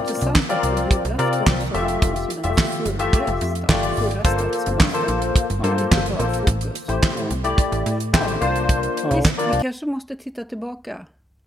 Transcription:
Already playing: C4 F4 A#4 D5
0.08 closed hi-hat
0.21 C2, closed hi-hat
0.35 kick, snare, clap
0.49 C4 F4 A#4 D5, closed hi-hat
0.63 C2, closed hi-hat
0.77 closed hi-hat
0.91 kick, closed hi-hat
1.05 C2, closed hi-hat
1.18 C3 C4 F4 A#4 D5, closed hi-hat
1.33 closed hi-hat
1.47 C2, kick, snare, clap
1.61 closed hi-hat
1.74 F1 A3 F4 G4 E5, closed hi-hat
1.88 closed hi-hat
2.02 F1, kick, closed hi-hat
2.16 closed hi-hat
2.30 closed hi-hat
2.43 F1 G3 F4 G4 E5, closed hi-hat
2.50 A3
2.58 kick, snare, clap
2.72 closed hi-hat
2.85 G1, closed hi-hat
2.99 A3 F4 G4 E5, closed hi-hat
3.13 kick, closed hi-hat
3.27 F1, closed hi-hat
3.41 F2, closed hi-hat
3.55 closed hi-hat
3.69 G1 A3 F4 G4 D5, kick, snare, clap
3.83 closed hi-hat
3.97 G#1, open hi-hat
4.11 closed hi-hat
4.25 G1 A#3 F4 A4 C5, kick, closed hi-hat
4.38 closed hi-hat
4.53 closed hi-hat
4.66 G1, closed hi-hat
4.80 kick, snare, clap
4.93 A#3 F4 A4 C5, closed hi-hat
5.08 A#1, closed hi-hat
5.22 closed hi-hat
5.36 kick, closed hi-hat
5.50 G1, closed hi-hat
5.63 G2 A#3 F4 A4 C5, closed hi-hat
5.78 closed hi-hat
5.91 G1, kick, snare, clap
6.06 closed hi-hat
6.19 A#1 A#3 F4 A4 C5, closed hi-hat
6.34 closed hi-hat
6.47 A1, kick, closed hi-hat
6.61 closed hi-hat
6.75 closed hi-hat
6.88 A1 A3 E4 G4 C5, closed hi-hat
7.03 kick, snare, clap
7.17 closed hi-hat
7.31 C2, closed hi-hat
7.44 A3 E4 G4 D5, closed hi-hat
7.58 kick, closed hi-hat
7.72 A1, closed hi-hat
7.86 A2, closed hi-hat
8.00 closed hi-hat
8.13 A1 A3 E4 G4 C5, kick, snare, clap
8.28 closed hi-hat
8.41 C2 A#3 D4 F4 C5, closed hi-hat
8.56 closed hi-hat
8.69 kick, closed hi-hat
8.83 closed hi-hat
8.97 closed hi-hat
9.11 C2, closed hi-hat
9.25 kick, snare, clap
9.38 A#3 D4 F4 D5, closed hi-hat
9.53 C2, closed hi-hat

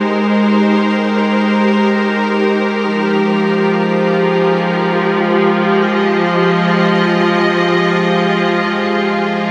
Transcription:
Already playing: G#3 D#4 G4 A#4 C5
2.91 F3
3.51 F4
4.13 G#4
5.68 D#5

